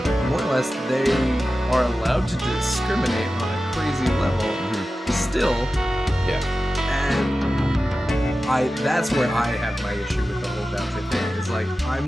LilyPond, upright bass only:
\new Staff \with { instrumentName = "Upright bass" } { \clef bass \time 12/8 \key b \minor \tempo 4. = 60 b,,8 r4 b,,4. b,,4. fis,4 g,,8 | fis,,8 r4 fis,,4. fis,,4. cis,4 fis,,8 | b,,8 r4 b,,4. b,,4. fis,4 d,8 | }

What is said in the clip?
more or less, they are allowed to discriminate on a crazy level hmm still. Yeah. And I that's where I have my issue with the whole voucher thing is like I'm